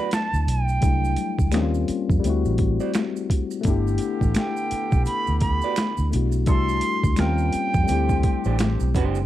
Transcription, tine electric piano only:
0.00 0.81 F#3 medium
0.00 0.76 A3 medium
0.00 0.78 B3 medium
0.00 0.79 D4 medium
0.00 0.80 E4 medium
0.81 1.50 G3 medium
0.81 1.53 A3 medium
0.81 1.54 D4 medium
0.81 1.54 E4 soft
0.86 1.55 F#3 medium
1.51 2.19 G3 medium
1.51 2.23 A#3 medium
1.51 2.23 C4 medium
1.51 2.25 C#4 medium
1.56 1.62 D#4 medium
1.63 2.29 F4 medium
2.20 3.60 G3 medium
2.20 3.60 A3 medium
2.25 3.63 C4 medium
2.25 3.64 E4 medium
2.29 3.65 F#4 medium
3.61 6.06 A3 medium
3.61 6.07 B3 medium
3.65 6.08 D4 medium
3.65 6.10 E4 medium
3.70 6.11 G4 medium
6.11 6.46 A3 soft
6.11 6.47 B3 soft
6.11 6.47 D4 soft
6.11 6.48 E4 soft
6.15 6.49 F#4 medium
6.46 7.15 G3 medium
6.46 7.18 A3 medium
6.46 7.19 D4 medium
6.46 7.19 E4 medium
6.51 7.20 F#4 medium
7.16 7.82 G3 medium
7.16 7.88 A#3 medium
7.16 7.88 C4 medium
7.16 7.90 C#4 medium
7.21 7.90 F4 medium
7.84 9.25 G3 medium
7.84 9.26 A3 medium
7.89 9.26 C4 medium
7.89 9.26 E4 medium
7.94 9.26 G4 medium

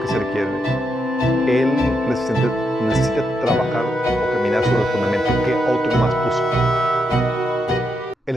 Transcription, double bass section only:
0.10 0.18 C2 medium
0.66 0.74 C2 medium
1.22 1.30 C2 medium
1.80 1.88 C2 medium
2.37 2.45 C2 medium
2.92 3.00 C2 medium
3.50 3.58 B1 medium
4.07 4.15 B1 medium
4.65 4.73 B1 medium
5.28 5.36 B1 medium
5.94 6.02 B1 medium
6.55 6.63 B1 medium
7.13 7.21 B1 medium
7.71 7.79 B1 medium

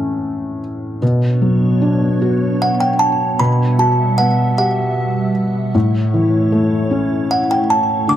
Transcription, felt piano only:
0.00 0.98 A2 medium
0.00 0.58 E3 soft
0.00 0.98 A3 soft
0.00 0.98 C#4 soft
1.02 3.36 B2 medium
1.42 2.96 F#3 soft
1.82 3.35 D4 soft
2.22 3.36 F#4 soft
3.40 5.71 B2 medium
3.79 5.32 F#4 soft
4.19 5.71 B3 soft
4.58 5.72 G4 medium
5.75 8.04 A2 medium
6.14 7.65 E3 soft
6.52 8.04 A3 soft
6.91 8.05 C#4 soft
8.08 8.17 D3 medium

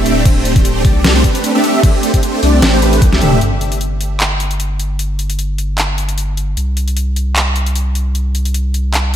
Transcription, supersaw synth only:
0.00 0.23 A3 loud
0.00 0.23 C4 medium
0.00 0.23 D4 medium
0.00 0.23 G4 medium
0.00 0.23 E5 loud
0.25 0.53 A3 medium
0.25 0.53 C4 medium
0.25 0.53 D4 medium
0.25 0.53 G4 medium
0.25 0.53 C5 medium
0.56 0.83 A3 medium
0.56 0.83 C4 medium
0.56 0.83 D4 medium
0.56 0.83 G4 medium
0.56 0.83 C5 loud
0.85 1.13 A3 medium
0.85 1.13 C4 medium
0.85 1.13 D4 medium
0.85 1.13 G4 medium
0.85 1.13 D5 loud
1.15 1.22 A3 loud
1.15 1.22 C4 medium
1.15 1.22 D4 medium
1.15 1.22 G4 medium
1.15 1.22 C5 loud
1.24 1.52 A3 medium
1.24 1.52 C4 medium
1.24 1.52 D4 medium
1.24 1.52 G4 medium
1.55 1.81 A3 loud
1.55 1.81 C4 medium
1.55 1.81 D4 medium
1.55 1.81 G4 medium
1.55 1.81 E5 loud
1.83 2.11 A3 medium
1.83 2.11 C4 medium
1.83 2.11 D4 medium
1.83 2.11 G4 medium
1.83 2.11 C5 medium
2.14 2.41 A3 medium
2.14 2.41 C4 medium
2.14 2.41 D4 medium
2.14 2.41 G4 medium
2.43 2.71 A3 medium
2.43 2.71 C4 medium
2.43 2.71 D4 medium
2.43 2.71 G4 medium
2.43 2.71 D5 medium
2.73 2.80 A3 loud
2.73 2.80 C4 medium
2.73 2.80 D4 medium
2.73 2.80 G4 medium
2.73 2.80 C5 loud
2.82 3.10 A3 medium
2.82 3.10 C4 medium
2.82 3.10 D4 medium
2.82 3.10 G4 medium
2.82 3.10 B4 medium
3.13 3.39 A3 loud
3.13 3.39 C4 medium
3.13 3.39 D4 medium
3.13 3.39 G4 medium
3.13 3.39 E5 loud

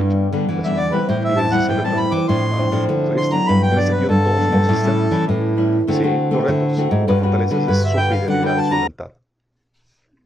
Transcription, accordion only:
0.64 0.79 E5 medium
0.77 0.92 D5 medium
0.92 1.07 B4 medium
1.09 1.23 C5 medium
1.24 1.39 E5 medium
1.37 1.52 A5 loud
1.52 1.67 F#5 medium
1.69 1.83 G5 medium
1.84 1.98 A5 medium
1.97 2.12 B5 medium
2.11 2.27 D6 medium
2.28 2.84 C6 medium
3.17 3.32 C6 medium
3.32 3.47 A#5 medium
3.47 3.62 B5 loud
3.63 3.78 G5 medium
3.77 3.92 D5 medium
3.92 4.07 B4 medium
4.09 5.25 A4 medium
7.68 7.82 B4 medium
7.85 7.98 E5 medium
7.97 8.12 G5 loud
8.12 8.27 F5 medium
8.29 8.43 F#5 medium
8.46 8.59 G5 medium
8.58 8.72 A5 medium
8.71 8.87 A#5 loud

